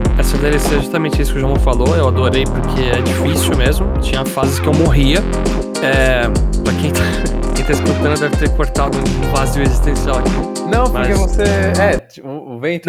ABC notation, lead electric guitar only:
X:1
M:4/4
L:1/16
Q:"Swing 16ths" 1/4=100
K:Fm
V:1 name="Lead electric guitar"
z16 | z16 | z6 B B z6 c c | z2 f f e z c c z4 z B B z |
z16 |]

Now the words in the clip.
Essa DLC é justamente isso que o João falou. Eu adorei porque é difícil mesmo. Tinha fases que eu morria. É. Pra quem tá, quem tá escutando, deve ter cortado um vazio existencial aqui. Não, porque mas- você. É, tipo, o vento.